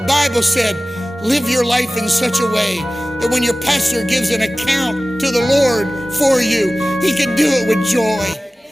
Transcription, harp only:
0, 0, Header, 1, 2, 480
1, 0, Start_track
1, 0, Tempo, 940439
1, 14, Time_signature, 3, 2, 24, 8
1, 974, Tempo, 877193
1, 2894, Tempo, 920245
1, 4415, End_track
2, 0, Start_track
2, 0, Title_t, "Harp"
2, 0, Program_c, 0, 46
2, 0, Note_on_c, 0, 61, 43
2, 0, Note_on_c, 0, 70, 52
2, 0, Note_on_c, 0, 73, 53
2, 0, Note_on_c, 0, 78, 74
2, 4, Note_on_c, 0, 42, 51
2, 7, Note_on_c, 0, 66, 52
2, 152, Note_off_c, 0, 73, 0
2, 485, Note_off_c, 0, 61, 0
2, 485, Note_on_c, 0, 54, 41
2, 488, Note_on_c, 0, 58, 39
2, 491, Note_on_c, 0, 61, 47
2, 611, Note_off_c, 0, 70, 0
2, 728, Note_on_c, 0, 85, 76
2, 732, Note_on_c, 0, 73, 54
2, 960, Note_on_c, 0, 87, 83
2, 963, Note_off_c, 0, 54, 0
2, 966, Note_on_c, 0, 75, 60
2, 967, Note_off_c, 0, 58, 0
2, 967, Note_off_c, 0, 61, 0
2, 969, Note_on_c, 0, 54, 42
2, 972, Note_on_c, 0, 58, 42
2, 974, Note_on_c, 0, 61, 47
2, 1194, Note_off_c, 0, 85, 0
2, 1196, Note_off_c, 0, 73, 0
2, 1200, Note_on_c, 0, 73, 59
2, 1202, Note_on_c, 0, 85, 74
2, 1383, Note_off_c, 0, 87, 0
2, 1444, Note_on_c, 0, 83, 80
2, 1448, Note_on_c, 0, 71, 58
2, 1455, Note_on_c, 0, 39, 56
2, 1473, Note_off_c, 0, 85, 0
2, 1474, Note_off_c, 0, 73, 0
2, 1479, Note_off_c, 0, 42, 0
2, 1482, Note_off_c, 0, 58, 0
2, 1482, Note_off_c, 0, 61, 0
2, 1682, Note_on_c, 0, 82, 76
2, 1690, Note_on_c, 0, 70, 59
2, 1926, Note_off_c, 0, 78, 0
2, 1930, Note_off_c, 0, 66, 0
2, 1933, Note_on_c, 0, 78, 67
2, 1935, Note_off_c, 0, 54, 0
2, 1937, Note_on_c, 0, 66, 56
2, 1942, Note_on_c, 0, 54, 43
2, 1944, Note_on_c, 0, 59, 43
2, 1947, Note_on_c, 0, 63, 45
2, 2402, Note_off_c, 0, 54, 0
2, 2406, Note_off_c, 0, 63, 0
2, 2408, Note_off_c, 0, 59, 0
2, 2409, Note_on_c, 0, 54, 44
2, 2414, Note_on_c, 0, 59, 43
2, 2414, Note_on_c, 0, 63, 47
2, 2880, Note_on_c, 0, 80, 78
2, 2885, Note_on_c, 0, 68, 61
2, 2888, Note_on_c, 0, 32, 59
2, 2903, Note_off_c, 0, 82, 0
2, 2907, Note_off_c, 0, 70, 0
2, 2910, Note_off_c, 0, 39, 0
2, 3090, Note_off_c, 0, 75, 0
2, 3363, Note_off_c, 0, 54, 0
2, 3364, Note_off_c, 0, 59, 0
2, 3366, Note_off_c, 0, 63, 0
2, 3368, Note_on_c, 0, 54, 42
2, 3372, Note_on_c, 0, 59, 45
2, 3372, Note_on_c, 0, 63, 48
2, 3546, Note_off_c, 0, 83, 0
2, 3550, Note_off_c, 0, 71, 0
2, 3614, Note_on_c, 0, 85, 75
2, 3621, Note_on_c, 0, 73, 59
2, 3851, Note_on_c, 0, 87, 69
2, 3852, Note_off_c, 0, 54, 0
2, 3854, Note_off_c, 0, 59, 0
2, 3856, Note_on_c, 0, 54, 43
2, 3858, Note_off_c, 0, 63, 0
2, 3858, Note_on_c, 0, 75, 50
2, 3860, Note_on_c, 0, 59, 42
2, 3864, Note_on_c, 0, 63, 47
2, 4012, Note_off_c, 0, 78, 0
2, 4016, Note_off_c, 0, 66, 0
2, 4025, Note_off_c, 0, 85, 0
2, 4088, Note_off_c, 0, 73, 0
2, 4088, Note_on_c, 0, 85, 70
2, 4094, Note_on_c, 0, 73, 57
2, 4330, Note_on_c, 0, 83, 79
2, 4337, Note_on_c, 0, 71, 57
2, 4341, Note_on_c, 0, 40, 55
2, 4349, Note_off_c, 0, 87, 0
2, 4351, Note_off_c, 0, 75, 0
2, 4352, Note_off_c, 0, 32, 0
2, 4352, Note_off_c, 0, 54, 0
2, 4352, Note_off_c, 0, 73, 0
2, 4355, Note_off_c, 0, 63, 0
2, 4415, Note_off_c, 0, 40, 0
2, 4415, Note_off_c, 0, 59, 0
2, 4415, Note_off_c, 0, 68, 0
2, 4415, Note_off_c, 0, 71, 0
2, 4415, Note_off_c, 0, 80, 0
2, 4415, Note_off_c, 0, 83, 0
2, 4415, Note_off_c, 0, 85, 0
2, 4415, End_track
0, 0, End_of_file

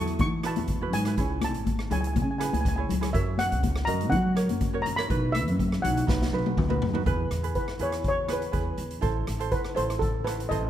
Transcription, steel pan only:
0, 0, Header, 1, 2, 480
1, 0, Start_track
1, 0, Key_signature, 4, "major"
1, 0, Tempo, 491400
1, 1151, Time_signature, 4, 2, 24, 8
1, 10448, End_track
2, 0, Start_track
2, 0, Title_t, "Steel pan"
2, 0, Program_c, 0, 114
2, 0, Note_on_c, 0, 85, 97
2, 172, Note_off_c, 0, 85, 0
2, 202, Note_on_c, 0, 85, 103
2, 308, Note_off_c, 0, 85, 0
2, 454, Note_on_c, 0, 81, 96
2, 914, Note_on_c, 0, 80, 97
2, 936, Note_off_c, 0, 81, 0
2, 1406, Note_off_c, 0, 80, 0
2, 1411, Note_on_c, 0, 81, 97
2, 1880, Note_on_c, 0, 80, 84
2, 1894, Note_off_c, 0, 81, 0
2, 1946, Note_off_c, 0, 80, 0
2, 1961, Note_on_c, 0, 80, 62
2, 2012, Note_off_c, 0, 80, 0
2, 2024, Note_on_c, 0, 80, 58
2, 2074, Note_off_c, 0, 80, 0
2, 2085, Note_on_c, 0, 80, 49
2, 2156, Note_off_c, 0, 80, 0
2, 2170, Note_on_c, 0, 80, 63
2, 2237, Note_off_c, 0, 80, 0
2, 2254, Note_on_c, 0, 80, 49
2, 2313, Note_off_c, 0, 80, 0
2, 2329, Note_on_c, 0, 80, 61
2, 2388, Note_off_c, 0, 80, 0
2, 2399, Note_on_c, 0, 80, 56
2, 2462, Note_off_c, 0, 80, 0
2, 2476, Note_on_c, 0, 80, 65
2, 2534, Note_off_c, 0, 80, 0
2, 2547, Note_on_c, 0, 80, 56
2, 2605, Note_off_c, 0, 80, 0
2, 2623, Note_on_c, 0, 80, 64
2, 2683, Note_off_c, 0, 80, 0
2, 2698, Note_on_c, 0, 80, 63
2, 2756, Note_off_c, 0, 80, 0
2, 3058, Note_on_c, 0, 76, 83
2, 3286, Note_off_c, 0, 76, 0
2, 3310, Note_on_c, 0, 78, 102
2, 3761, Note_on_c, 0, 82, 102
2, 3802, Note_off_c, 0, 78, 0
2, 4002, Note_on_c, 0, 78, 97
2, 4021, Note_off_c, 0, 82, 0
2, 4695, Note_off_c, 0, 78, 0
2, 4708, Note_on_c, 0, 82, 98
2, 4849, Note_on_c, 0, 83, 104
2, 4856, Note_off_c, 0, 82, 0
2, 5200, Note_on_c, 0, 76, 106
2, 5226, Note_off_c, 0, 83, 0
2, 5687, Note_on_c, 0, 78, 80
2, 5708, Note_off_c, 0, 76, 0
2, 6617, Note_off_c, 0, 78, 0
2, 7380, Note_on_c, 0, 71, 90
2, 7630, Note_off_c, 0, 71, 0
2, 7645, Note_on_c, 0, 73, 86
2, 7749, Note_off_c, 0, 73, 0
2, 7896, Note_on_c, 0, 73, 108
2, 8128, Note_off_c, 0, 73, 0
2, 8136, Note_on_c, 0, 71, 82
2, 8569, Note_off_c, 0, 71, 0
2, 9297, Note_on_c, 0, 71, 90
2, 9534, Note_on_c, 0, 72, 83
2, 9550, Note_off_c, 0, 71, 0
2, 9761, Note_on_c, 0, 69, 88
2, 9789, Note_off_c, 0, 72, 0
2, 10008, Note_on_c, 0, 71, 81
2, 10023, Note_off_c, 0, 69, 0
2, 10245, Note_on_c, 0, 75, 85
2, 10266, Note_off_c, 0, 71, 0
2, 10448, Note_off_c, 0, 75, 0
2, 10448, End_track
0, 0, End_of_file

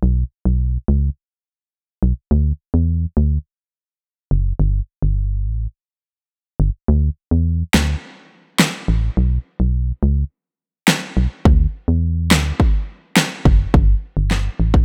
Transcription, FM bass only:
0, 0, Header, 1, 2, 480
1, 0, Start_track
1, 0, Key_signature, 2, "major"
1, 0, Tempo, 571429
1, 21, Time_signature, 4, 2, 24, 8
1, 12471, End_track
2, 0, Start_track
2, 0, Title_t, "FM bass"
2, 0, Program_c, 0, 39
2, 22, Note_on_c, 0, 35, 102
2, 202, Note_off_c, 0, 35, 0
2, 382, Note_on_c, 0, 35, 89
2, 653, Note_off_c, 0, 35, 0
2, 742, Note_on_c, 0, 37, 93
2, 923, Note_off_c, 0, 37, 0
2, 1702, Note_on_c, 0, 35, 88
2, 1792, Note_off_c, 0, 35, 0
2, 1941, Note_on_c, 0, 38, 101
2, 2122, Note_off_c, 0, 38, 0
2, 2300, Note_on_c, 0, 40, 83
2, 2572, Note_off_c, 0, 40, 0
2, 2662, Note_on_c, 0, 38, 91
2, 2842, Note_off_c, 0, 38, 0
2, 3622, Note_on_c, 0, 30, 93
2, 3802, Note_off_c, 0, 30, 0
2, 3860, Note_on_c, 0, 31, 104
2, 4041, Note_off_c, 0, 31, 0
2, 4221, Note_on_c, 0, 31, 87
2, 4582, Note_on_c, 0, 33, 84
2, 4595, Note_off_c, 0, 31, 0
2, 4763, Note_off_c, 0, 33, 0
2, 5541, Note_on_c, 0, 31, 97
2, 5632, Note_off_c, 0, 31, 0
2, 5783, Note_on_c, 0, 38, 111
2, 5963, Note_off_c, 0, 38, 0
2, 6143, Note_on_c, 0, 40, 86
2, 6414, Note_off_c, 0, 40, 0
2, 6504, Note_on_c, 0, 38, 90
2, 6684, Note_off_c, 0, 38, 0
2, 7462, Note_on_c, 0, 33, 93
2, 7643, Note_off_c, 0, 33, 0
2, 7705, Note_on_c, 0, 35, 105
2, 7884, Note_off_c, 0, 35, 0
2, 8063, Note_on_c, 0, 35, 88
2, 8333, Note_off_c, 0, 35, 0
2, 8422, Note_on_c, 0, 37, 95
2, 8603, Note_off_c, 0, 37, 0
2, 9381, Note_on_c, 0, 35, 91
2, 9471, Note_off_c, 0, 35, 0
2, 9621, Note_on_c, 0, 38, 104
2, 9802, Note_off_c, 0, 38, 0
2, 9979, Note_on_c, 0, 40, 88
2, 10340, Note_on_c, 0, 38, 100
2, 10352, Note_off_c, 0, 40, 0
2, 10521, Note_off_c, 0, 38, 0
2, 11301, Note_on_c, 0, 30, 99
2, 11482, Note_off_c, 0, 30, 0
2, 11542, Note_on_c, 0, 31, 102
2, 11722, Note_off_c, 0, 31, 0
2, 11901, Note_on_c, 0, 31, 90
2, 12172, Note_off_c, 0, 31, 0
2, 12261, Note_on_c, 0, 33, 89
2, 12442, Note_off_c, 0, 33, 0
2, 12471, End_track
0, 0, End_of_file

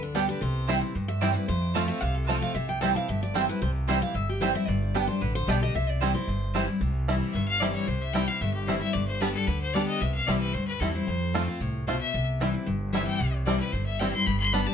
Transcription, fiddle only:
0, 0, Header, 1, 2, 480
1, 0, Start_track
1, 0, Key_signature, 0, "major"
1, 0, Tempo, 266548
1, 747, Time_signature, 4, 2, 24, 8
1, 26542, End_track
2, 0, Start_track
2, 0, Title_t, "Fiddle"
2, 0, Program_c, 0, 110
2, 13207, Note_on_c, 0, 76, 83
2, 13447, Note_off_c, 0, 76, 0
2, 13469, Note_on_c, 0, 77, 116
2, 13691, Note_on_c, 0, 74, 96
2, 13718, Note_off_c, 0, 77, 0
2, 13932, Note_off_c, 0, 74, 0
2, 13943, Note_on_c, 0, 73, 89
2, 14180, Note_on_c, 0, 72, 80
2, 14207, Note_off_c, 0, 73, 0
2, 14434, Note_on_c, 0, 76, 91
2, 14461, Note_off_c, 0, 72, 0
2, 14645, Note_on_c, 0, 79, 104
2, 14672, Note_off_c, 0, 76, 0
2, 14905, Note_on_c, 0, 77, 93
2, 14932, Note_off_c, 0, 79, 0
2, 15145, Note_on_c, 0, 76, 81
2, 15172, Note_off_c, 0, 77, 0
2, 15367, Note_off_c, 0, 76, 0
2, 15377, Note_on_c, 0, 67, 72
2, 15614, Note_on_c, 0, 72, 79
2, 15641, Note_off_c, 0, 67, 0
2, 15847, Note_off_c, 0, 72, 0
2, 15858, Note_on_c, 0, 76, 105
2, 16084, Note_on_c, 0, 74, 88
2, 16111, Note_off_c, 0, 76, 0
2, 16332, Note_off_c, 0, 74, 0
2, 16343, Note_on_c, 0, 72, 84
2, 16586, Note_on_c, 0, 71, 91
2, 16613, Note_off_c, 0, 72, 0
2, 16815, Note_off_c, 0, 71, 0
2, 16826, Note_on_c, 0, 69, 88
2, 17058, Note_on_c, 0, 71, 82
2, 17085, Note_off_c, 0, 69, 0
2, 17304, Note_off_c, 0, 71, 0
2, 17315, Note_on_c, 0, 72, 90
2, 17540, Note_on_c, 0, 74, 86
2, 17567, Note_off_c, 0, 72, 0
2, 17779, Note_off_c, 0, 74, 0
2, 17790, Note_on_c, 0, 75, 89
2, 18029, Note_on_c, 0, 76, 82
2, 18056, Note_off_c, 0, 75, 0
2, 18254, Note_off_c, 0, 76, 0
2, 18264, Note_on_c, 0, 77, 98
2, 18492, Note_on_c, 0, 74, 88
2, 18519, Note_off_c, 0, 77, 0
2, 18726, Note_off_c, 0, 74, 0
2, 18737, Note_on_c, 0, 71, 86
2, 18975, Note_on_c, 0, 72, 94
2, 19002, Note_off_c, 0, 71, 0
2, 19211, Note_off_c, 0, 72, 0
2, 19222, Note_on_c, 0, 71, 86
2, 19443, Note_on_c, 0, 69, 76
2, 19470, Note_off_c, 0, 71, 0
2, 19683, Note_off_c, 0, 69, 0
2, 19694, Note_on_c, 0, 72, 91
2, 20822, Note_off_c, 0, 72, 0
2, 21380, Note_on_c, 0, 72, 85
2, 21612, Note_off_c, 0, 72, 0
2, 21623, Note_on_c, 0, 76, 95
2, 22073, Note_off_c, 0, 76, 0
2, 23286, Note_on_c, 0, 76, 87
2, 23524, Note_off_c, 0, 76, 0
2, 23533, Note_on_c, 0, 79, 99
2, 23986, Note_off_c, 0, 79, 0
2, 24238, Note_on_c, 0, 74, 93
2, 24480, Note_off_c, 0, 74, 0
2, 24491, Note_on_c, 0, 71, 93
2, 24711, Note_on_c, 0, 72, 82
2, 24739, Note_off_c, 0, 71, 0
2, 24945, Note_off_c, 0, 72, 0
2, 24956, Note_on_c, 0, 76, 97
2, 25204, Note_on_c, 0, 79, 86
2, 25231, Note_off_c, 0, 76, 0
2, 25436, Note_off_c, 0, 79, 0
2, 25447, Note_on_c, 0, 84, 113
2, 25690, Note_on_c, 0, 83, 101
2, 25717, Note_off_c, 0, 84, 0
2, 25918, Note_off_c, 0, 83, 0
2, 25929, Note_on_c, 0, 84, 108
2, 26158, Note_on_c, 0, 83, 97
2, 26185, Note_off_c, 0, 84, 0
2, 26417, Note_on_c, 0, 81, 101
2, 26444, Note_off_c, 0, 83, 0
2, 26542, Note_off_c, 0, 81, 0
2, 26542, End_track
0, 0, End_of_file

